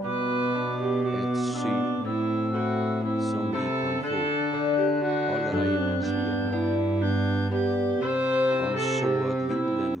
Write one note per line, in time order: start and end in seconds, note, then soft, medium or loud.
0.04 2.00 B2 soft
0.04 2.00 B2 medium
0.04 1.01 B3 medium
0.04 0.75 B4 medium
0.04 1.00 D6 medium
0.55 1.00 B3 soft
0.55 1.01 D4 soft
0.80 1.07 G4 medium
1.04 1.53 B3 medium
1.04 1.54 F#4 medium
1.04 1.53 D6 medium
1.53 2.03 B3 medium
1.53 2.01 B3 soft
1.53 2.03 D4 medium
1.53 2.01 D4 soft
1.53 2.03 D6 medium
1.53 1.58 E6 soft
2.03 3.55 A2 medium
2.03 3.50 A2 soft
2.03 3.01 C4 medium
2.03 2.52 E4 medium
2.03 3.02 E6 medium
2.53 3.00 A3 soft
2.53 3.00 C4 soft
2.53 3.00 E4 soft
2.53 3.02 F#4 medium
3.04 3.53 C4 medium
3.04 3.54 E4 medium
3.04 3.52 E6 medium
3.53 4.02 C3 medium
3.53 4.00 C3 soft
3.53 4.00 A3 soft
3.53 4.05 C4 medium
3.53 4.00 C4 soft
3.53 4.00 E4 soft
3.53 4.02 A4 medium
3.53 4.05 E6 medium
4.03 5.54 D3 medium
4.03 5.48 D3 soft
4.03 5.02 D4 medium
4.03 4.76 A4 medium
4.03 5.03 F#6 medium
4.53 4.99 A3 soft
4.53 4.99 D4 medium
4.77 4.85 G4 medium
5.01 5.51 D4 medium
5.01 5.50 F#4 medium
5.01 5.52 F#6 medium
5.51 6.04 F#2 medium
5.51 5.98 F#2 soft
5.51 5.98 A3 soft
5.51 6.00 D4 medium
5.51 5.80 D4 medium
5.51 5.99 D4 soft
5.51 6.05 F#6 medium
5.79 6.05 C4 medium
6.02 8.00 G2 medium
6.02 7.97 G2 medium
6.02 6.74 B3 medium
6.02 6.50 D4 medium
6.02 6.74 G6 medium
6.52 6.98 B3 soft
6.52 6.98 D4 soft
6.52 7.03 E4 medium
7.01 7.49 B3 medium
7.01 7.51 D4 medium
7.01 7.48 G6 medium
7.51 8.00 B3 medium
7.51 7.97 B3 soft
7.51 7.98 D4 soft
7.51 8.04 G4 medium
7.51 8.01 G6 medium
8.01 9.95 C3 medium
8.01 8.97 C4 medium
8.01 8.76 C5 medium
8.01 8.97 E6 medium
8.51 8.97 C4 soft
8.51 8.97 E4 medium
8.76 9.04 A4 medium
9.01 9.49 C4 medium
9.01 9.54 G4 medium
9.01 9.48 E6 medium
9.48 9.95 C4 soft
9.48 9.95 C4 medium
9.48 9.95 E4 medium
9.48 9.95 E6 medium